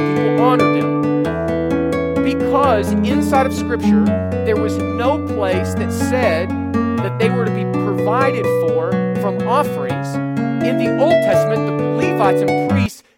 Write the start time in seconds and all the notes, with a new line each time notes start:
Already playing: D3
0.16 B3
0.38 D4
0.59 D5
0.81 D4
1.03 B3
1.25 E2
1.48 B3
1.70 C#4
1.92 C#5
2.16 C#4
2.40 B3
2.63 F2
2.87 G#3
3.11 D4
3.35 D5
3.58 D4
3.83 G#3
4.06 F#2
4.32 B3
4.56 D4
4.79 D5
5.04 D4
5.29 B3
5.52 F#2
5.77 A#3
6.00 C#4
6.23 C#5
6.50 C#4
6.74 A#3
6.98 B2
7.22 F#3
7.47 B3
7.74 D4
7.98 B4
8.21 D5
8.44 B4
8.68 B3
8.92 F#3
9.15 B3
9.40 F#3
9.65 B3
9.89 C#3
10.14 C#4
10.37 A#3
10.61 E4
10.85 A#4
11.10 E5
11.33 D3
11.56 D4
11.79 B3
12.02 F#4
12.24 B4
12.48 F#5
12.69 G2